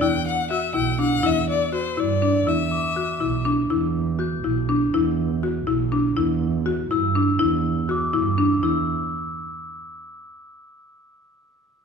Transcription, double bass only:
0.01 0.22 E2 medium
0.75 1.17 B1 medium
1.23 1.45 E2 medium
1.98 2.40 G2 medium
2.47 2.68 E2 medium
3.21 3.63 B1 medium
3.70 4.33 E2 medium
4.44 4.86 B1 medium
4.94 5.56 E2 medium
5.67 6.09 B1 medium
6.17 6.79 E2 medium
6.91 7.32 G2 medium
7.40 8.02 E2 medium
8.14 8.55 G2 medium
8.63 8.86 E2 medium

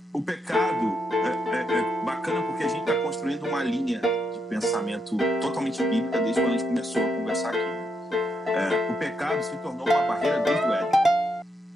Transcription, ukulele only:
0.52 1.11 E4 medium
0.52 1.11 F4 medium
0.52 1.11 A4 medium
0.52 1.09 C5 medium
1.11 1.46 E4 medium
1.11 1.46 F4 soft
1.11 1.44 A4 medium
1.11 1.46 C5 medium
1.46 1.68 E4 soft
1.46 1.68 F4 soft
1.46 1.69 A4 soft
1.69 2.28 E4 medium
1.69 2.28 F4 medium
1.69 2.28 A4 medium
1.69 2.26 C5 medium
2.27 2.63 E4 medium
2.27 2.63 F4 soft
2.27 2.62 A4 medium
2.27 2.63 C5 soft
2.63 2.87 E4 soft
2.63 2.86 F4 soft
2.63 2.86 A4 soft
2.87 3.44 F4 medium
2.87 3.45 A#4 medium
2.87 3.43 D5 medium
2.87 3.45 F5 medium
3.44 4.02 F4 medium
3.44 4.03 A#4 medium
3.44 4.02 D5 medium
3.44 4.03 F5 medium
4.03 4.61 F4 medium
4.03 4.62 A#4 medium
4.03 4.60 D5 medium
4.03 4.62 F5 medium
4.61 5.19 F4 medium
4.61 5.20 A#4 medium
4.61 5.18 D5 medium
4.61 5.20 F5 medium
5.19 5.78 C4 medium
5.19 5.77 G4 medium
5.19 5.78 A#4 medium
5.19 5.79 E5 medium
5.78 6.13 C4 medium
5.78 6.13 G4 medium
5.78 6.12 A#4 medium
5.78 6.11 E5 medium
6.12 6.35 C4 soft
6.12 6.35 A#4 soft
6.12 6.36 E5 soft
6.36 6.95 C4 medium
6.36 6.93 G4 medium
6.36 6.95 A#4 medium
6.36 6.96 E5 medium
6.94 7.30 C4 medium
6.94 7.30 G4 medium
6.94 7.29 A#4 soft
6.94 7.28 E5 medium
7.29 7.53 C4 soft
7.29 7.53 A#4 soft
7.29 7.53 E5 soft
7.52 8.12 F4 medium
7.52 8.12 A4 medium
7.52 8.11 C5 medium
7.52 8.13 E5 medium
8.12 8.47 F4 medium
8.12 8.46 A4 medium
8.12 8.47 C5 medium
8.12 8.45 E5 medium
8.46 8.69 F4 soft
8.46 8.70 A4 soft
8.46 8.70 E5 soft
8.70 9.28 F4 medium
8.70 9.29 A4 medium
8.70 9.27 C5 medium
8.70 9.29 E5 medium
9.28 9.86 F4 soft
9.28 9.87 A4 medium
9.28 9.86 C5 soft
9.28 9.87 E5 medium
9.86 10.21 F4 medium
9.86 10.21 A4 medium
9.86 10.21 C5 medium
9.86 10.20 E5 medium
10.21 10.44 F4 soft
10.21 10.45 A4 soft
10.21 10.45 E5 soft
10.45 10.80 F4 medium
10.45 10.79 A4 medium
10.45 10.80 C5 medium
10.45 10.81 E5 medium
10.81 11.42 F4 soft
10.81 11.42 A4 soft

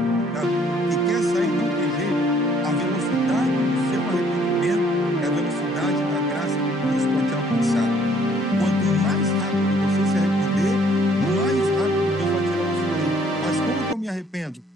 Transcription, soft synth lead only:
0.00 0.20 A#3 medium
0.43 1.45 F4 loud
1.44 1.88 D4 loud
2.11 2.99 D4 loud
3.12 4.00 C4 loud
4.13 5.16 F4 loud
5.14 5.59 D4 medium
5.82 6.69 D4 loud
6.83 7.27 C4 loud
7.50 8.38 A#3 loud
8.52 9.39 G3 loud
9.53 10.40 G3 loud
10.54 11.23 G3 medium
11.21 12.09 G4 loud
12.22 12.91 F4 loud
12.90 13.77 D#4 loud

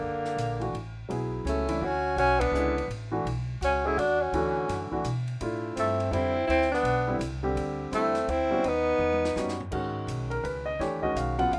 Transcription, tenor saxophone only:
0.00 0.75 A#3 medium
1.48 1.86 A3 medium
1.85 2.18 C#4 medium
2.19 2.42 C#4 loud
2.40 2.90 B3 medium
3.64 3.88 C#4 loud
3.87 4.00 E4 loud
3.99 4.23 D4 medium
4.21 4.92 C#4 medium
5.79 6.14 A3 medium
6.13 6.49 C4 medium
6.50 6.71 C4 loud
6.74 7.19 B3 medium
7.94 8.31 A3 loud
8.30 8.70 C4 medium
8.68 9.61 B3 loud

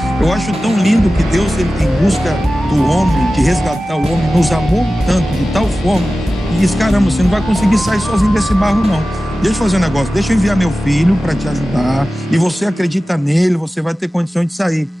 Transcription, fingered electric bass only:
0.02 0.27 C2 medium
1.00 1.12 F1 medium
1.16 1.76 D1 medium
1.80 2.40 D#1 loud
2.44 3.04 D1 medium
3.08 3.37 C2 medium
3.40 3.69 D1 medium
3.71 muted fingered electric bass stroke soft
4.02 4.63 D#1 medium
4.68 4.97 A#1 medium
5.00 5.59 D1 medium
5.63 6.23 D#1 medium
6.27 6.86 D1 medium
6.90 7.20 C2 medium
7.23 7.52 D1 medium
7.54 7.84 D#1 medium
7.85 8.15 D1 medium
8.18 8.47 D#1 medium
8.50 8.80 D1 medium
8.80 12.03 D1 medium

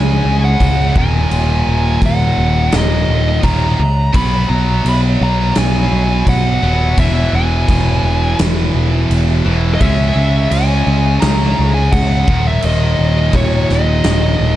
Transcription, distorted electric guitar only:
0.00 0.94 C#3 medium
0.00 0.95 G#3 loud
0.00 0.96 C#4 loud
0.95 3.41 D#2 loud
0.95 3.42 A#2 loud
0.95 3.43 D#3 medium
3.43 3.77 D#2 medium
3.43 3.78 A#2 medium
3.43 3.78 D#3 medium
4.13 6.60 B2 loud
4.13 6.61 F#3 loud
4.13 6.61 B3 loud
6.63 6.97 B2 medium
6.63 6.96 F#3 medium
6.63 6.96 B3 medium
6.98 9.44 E2 medium
6.98 9.44 B2 medium
6.98 9.44 E3 loud
9.45 9.80 E2 medium
9.45 9.79 B2 medium
9.45 9.79 E3 medium
9.80 12.26 C#3 medium
9.80 12.27 G#3 medium
9.80 12.27 C#4 loud
12.28 14.56 D#2 medium
12.28 14.56 A#2 loud
12.28 14.56 D#3 loud

